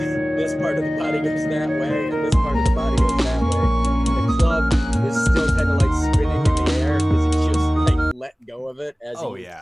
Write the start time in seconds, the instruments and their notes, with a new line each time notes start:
Already playing: harmonium D#2 A#2 F#3, felt piano D#3 D#4 D#5, flute C#5
0.15 felt piano D#3
0.37 felt piano D#5
0.58 felt piano D#3, flute C#5
0.80 felt piano D#4, flute D#5
1.02 felt piano D#5, flute F5
1.24 felt piano D#4, flute D#5
1.45 felt piano D#3
1.67 felt piano D#4, flute C#5
1.89 felt piano D#3, flute C5
2.11 flute A#4, felt piano D#5
2.32 808-style bass A#1, felt piano A#2, harmonium C#4 A#4 G#5, flute C6, kick, closed hi-hat
2.54 808-style bass C#2, felt piano A#3, flute A#5
2.66 808-style bass A#1, kick, closed hi-hat
2.76 felt piano C#4, flute C#6
2.98 808-style bass A#1, felt piano A#3, flute C6, kick, closed hi-hat
3.09 closed hi-hat
3.19 felt piano A#2, snare
3.41 808-style bass F2, felt piano A#3, flute C#6
3.52 closed hi-hat
3.63 808-style bass A#1, felt piano A#2
3.85 felt piano C#4, closed hi-hat
4.06 felt piano A#2, flute C#6, closed hi-hat
4.18 808-style bass A#2
4.28 808-style bass A#1, felt piano A#3, flute D#6
4.39 808-style bass A#1, kick, closed hi-hat
4.50 felt piano C#4, flute F6
4.71 808-style bass A#1, felt piano A#3, flute F#6, kick, snare, closed hi-hat
4.93 808-style bass A#2, felt piano A#2, closed hi-hat
5.15 felt piano A#3, flute F6
5.26 808-style bass A#1, kick, closed hi-hat
5.37 felt piano A#2, snare
5.48 808-style bass F2, kick, closed hi-hat
5.58 felt piano C#4, closed hi-hat
5.80 808-style bass D#2, felt piano D#3, harmonium D#4 A#4 F#5, flute C6, kick, closed hi-hat
6.02 808-style bass C#2, felt piano D#4, flute A#5
6.13 808-style bass D#2, kick, closed hi-hat
6.24 felt piano D#5, flute C#6
6.35 808-style bass D#3
6.45 808-style bass D#2, felt piano D#4, flute C6, kick, closed hi-hat
6.57 closed hi-hat
6.67 felt piano D#3, snare
6.89 808-style bass F#2, felt piano D#4, flute C#6
7.00 closed hi-hat
7.11 808-style bass D#2, felt piano D#3
7.32 felt piano D#5, closed hi-hat
7.54 felt piano D#3, flute C#6, closed hi-hat
7.76 felt piano D#4, flute D#6
7.87 808-style bass D#2, kick, closed hi-hat
7.98 felt piano D#5, flute F6